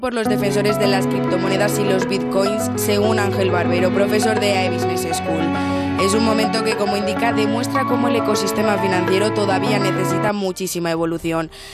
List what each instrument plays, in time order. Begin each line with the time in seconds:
0.25 cello section C#3, string quartet C#3 B3 E4, felt piano B3
0.40 felt piano G#4
0.69 felt piano E5
0.83 felt piano B3
0.98 felt piano G#4
1.14 felt piano B4
1.28 felt piano E4
1.58 felt piano B4
1.72 felt piano G#4
1.87 felt piano B3
2.02 felt piano B3, cross-stick
2.17 felt piano G#4
2.46 felt piano E5
2.60 cello section G#2, string quartet B2 G#3 F#4, felt piano B3
2.75 felt piano G#4
2.89 felt piano B4
3.04 felt piano F#4
3.34 felt piano B4
3.49 felt piano G#4
3.64 felt piano B3
3.78 felt piano B3
3.93 felt piano G#4
4.22 felt piano F#5
4.37 felt piano B3, cross-stick
4.52 felt piano G#4
4.67 felt piano B4
4.82 felt piano F#4
4.96 cello section F#2, string quartet C#3 A3
5.11 felt piano F#5
5.26 felt piano C#5
5.40 felt piano C#4
5.55 felt piano C#4
5.69 felt piano C#5
5.99 felt piano C#6
6.13 felt piano C#4
6.28 felt piano C#5
6.43 felt piano F#5
6.58 felt piano A4
6.72 cross-stick
6.87 felt piano F#5
7.02 felt piano C#5
7.16 felt piano C#4
7.30 cello section A2, string quartet C#3 A3 E4, felt piano C#4
7.46 felt piano C#5
7.75 felt piano C#6
7.89 felt piano C#4
8.04 felt piano C#5
8.19 felt piano E5
8.34 felt piano A4
8.64 felt piano E5
8.78 felt piano A5
8.93 felt piano E4
9.08 felt piano E4, cross-stick
9.22 felt piano A4
9.51 felt piano C#4
9.66 cello section C#3, felt piano B3, string quartet B3
9.81 felt piano E4
9.96 felt piano B4
10.10 felt piano E4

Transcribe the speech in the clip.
por los defensores de las criptomonedas y los bitcoins, según Ángel Barbero, profesor de AE Business School. Es un momento que, como indica, demuestra cómo el ecosistema financiero todavía necesita muchísima evolución.